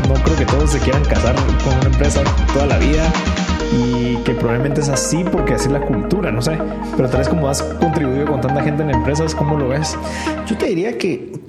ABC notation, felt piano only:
X:1
M:4/4
L:1/8
Q:1/4=135
K:Eb
V:1 name="Felt piano"
z8 | z8 | B3 B3 c2 | A8 |
e3 g3 g2 | b8 |]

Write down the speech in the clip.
No creo que todos se quieran casar con una empresa toda la vida y que probablemente es así porque así es la cultura, no sé. Pero tal vez como has contribuido con tanta gente en empresas, ¿cómo lo ves? Yo te diría que